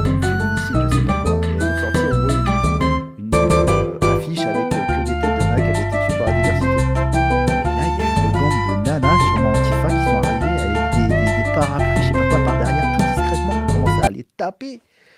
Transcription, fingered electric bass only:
0, 0, Header, 1, 2, 480
1, 0, Start_track
1, 0, Tempo, 345026
1, 312, Time_signature, 4, 2, 24, 8
1, 19578, End_track
2, 0, Start_track
2, 0, Title_t, "Fingered electric bass"
2, 0, Program_c, 0, 33
2, 0, Note_on_c, 0, 30, 87
2, 952, Note_off_c, 0, 30, 0
2, 1029, Note_on_c, 0, 35, 91
2, 1478, Note_off_c, 0, 35, 0
2, 1512, Note_on_c, 0, 38, 71
2, 1736, Note_off_c, 0, 38, 0
2, 1745, Note_on_c, 0, 40, 95
2, 2870, Note_off_c, 0, 40, 0
2, 2948, Note_on_c, 0, 35, 98
2, 3620, Note_off_c, 0, 35, 0
2, 3671, Note_on_c, 0, 38, 97
2, 4119, Note_off_c, 0, 38, 0
2, 4629, Note_on_c, 0, 38, 91
2, 4810, Note_off_c, 0, 38, 0
2, 4875, Note_on_c, 0, 38, 102
2, 5053, Note_off_c, 0, 38, 0
2, 5112, Note_on_c, 0, 31, 96
2, 5292, Note_off_c, 0, 31, 0
2, 5591, Note_on_c, 0, 31, 101
2, 5771, Note_off_c, 0, 31, 0
2, 6797, Note_on_c, 0, 38, 101
2, 7465, Note_off_c, 0, 38, 0
2, 7516, Note_on_c, 0, 31, 91
2, 8636, Note_off_c, 0, 31, 0
2, 8719, Note_on_c, 0, 29, 102
2, 9387, Note_off_c, 0, 29, 0
2, 9435, Note_on_c, 0, 36, 105
2, 10557, Note_off_c, 0, 36, 0
2, 10635, Note_on_c, 0, 38, 95
2, 11306, Note_off_c, 0, 38, 0
2, 11361, Note_on_c, 0, 31, 94
2, 12480, Note_off_c, 0, 31, 0
2, 12561, Note_on_c, 0, 29, 97
2, 13230, Note_off_c, 0, 29, 0
2, 13279, Note_on_c, 0, 36, 92
2, 14400, Note_off_c, 0, 36, 0
2, 14478, Note_on_c, 0, 38, 102
2, 15148, Note_off_c, 0, 38, 0
2, 15194, Note_on_c, 0, 31, 101
2, 16317, Note_off_c, 0, 31, 0
2, 16392, Note_on_c, 0, 29, 99
2, 17065, Note_off_c, 0, 29, 0
2, 17115, Note_on_c, 0, 36, 94
2, 18236, Note_off_c, 0, 36, 0
2, 18320, Note_on_c, 0, 38, 103
2, 18988, Note_off_c, 0, 38, 0
2, 19033, Note_on_c, 0, 31, 100
2, 19481, Note_off_c, 0, 31, 0
2, 19516, Note_on_c, 0, 31, 97
2, 19578, Note_off_c, 0, 31, 0
2, 19578, End_track
0, 0, End_of_file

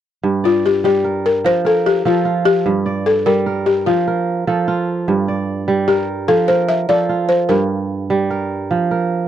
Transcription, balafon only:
0, 0, Header, 1, 2, 480
1, 0, Start_track
1, 0, Key_signature, -2, "minor"
1, 0, Tempo, 403497
1, 284, Time_signature, 12, 3, 24, 8
1, 11034, End_track
2, 0, Start_track
2, 0, Title_t, "Balafon"
2, 0, Program_c, 0, 12
2, 538, Note_on_c, 0, 65, 74
2, 777, Note_off_c, 0, 65, 0
2, 781, Note_on_c, 0, 67, 77
2, 995, Note_off_c, 0, 67, 0
2, 1012, Note_on_c, 0, 67, 78
2, 1497, Note_on_c, 0, 70, 75
2, 1501, Note_off_c, 0, 67, 0
2, 1735, Note_on_c, 0, 72, 88
2, 1736, Note_off_c, 0, 70, 0
2, 1975, Note_off_c, 0, 72, 0
2, 1981, Note_on_c, 0, 69, 76
2, 2084, Note_off_c, 0, 69, 0
2, 2217, Note_on_c, 0, 67, 78
2, 2455, Note_off_c, 0, 67, 0
2, 2459, Note_on_c, 0, 65, 72
2, 2920, Note_on_c, 0, 67, 82
2, 2943, Note_off_c, 0, 65, 0
2, 3643, Note_on_c, 0, 69, 77
2, 3660, Note_off_c, 0, 67, 0
2, 3879, Note_on_c, 0, 70, 76
2, 3888, Note_off_c, 0, 69, 0
2, 4356, Note_on_c, 0, 67, 68
2, 4373, Note_off_c, 0, 70, 0
2, 4465, Note_off_c, 0, 67, 0
2, 4597, Note_on_c, 0, 65, 68
2, 5510, Note_off_c, 0, 65, 0
2, 6993, Note_on_c, 0, 67, 76
2, 7474, Note_on_c, 0, 69, 81
2, 7490, Note_off_c, 0, 67, 0
2, 7583, Note_off_c, 0, 69, 0
2, 7709, Note_on_c, 0, 72, 85
2, 7937, Note_off_c, 0, 72, 0
2, 7954, Note_on_c, 0, 76, 83
2, 8063, Note_off_c, 0, 76, 0
2, 8195, Note_on_c, 0, 74, 80
2, 8668, Note_on_c, 0, 72, 82
2, 8692, Note_off_c, 0, 74, 0
2, 8779, Note_off_c, 0, 72, 0
2, 8907, Note_on_c, 0, 70, 69
2, 10308, Note_off_c, 0, 70, 0
2, 11034, End_track
0, 0, End_of_file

